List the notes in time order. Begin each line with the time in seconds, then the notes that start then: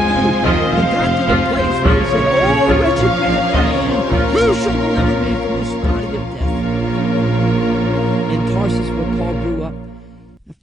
Already playing: G#3 C4 F4 C5 F5 G#5
0.16 F1 F3 C4
0.44 F1 D#3 F3 F4 D#5, taiko
0.72 F1 F3 G#3 F5
1.00 F1 F3 C4
1.28 F1 F3 F4, taiko
1.57 F1 C3 F3 G#3 C5
1.84 A#1 C#3 F3 C#4 F4 A#4 C#5 F5, taiko
2.13 A#1 F3 A#3
2.42 A#1 F3 C#4
2.69 A#1 F3 F4, taiko
2.97 A#1 F3 A#3 F5
3.25 A#1 F3 C#4
3.53 A#1 D#3 F3 F4 D#5, taiko
3.73 C#3 C#5
3.81 A#1 F3 A#3
3.92 C3 C5
4.10 A#1 A#2 F3 F4 A#4, taiko
4.39 A#1 F3 A#3
4.67 A#1 F3 C#4
4.97 A#1 F3 F4, taiko
5.25 A#1 F3 A#3
5.55 A#1 F3 C#4
5.83 A#1 F3 F4, taiko
6.11 A#1 F3 A#3
6.39 A#1 F3 A#3 C#4 F4 A#4 C#5 F5, taiko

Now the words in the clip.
do. He got to the place where he said, Oh, wretched man that I am, who shall deliver me from this body of death? In Tarsus, where Paul grew up, I've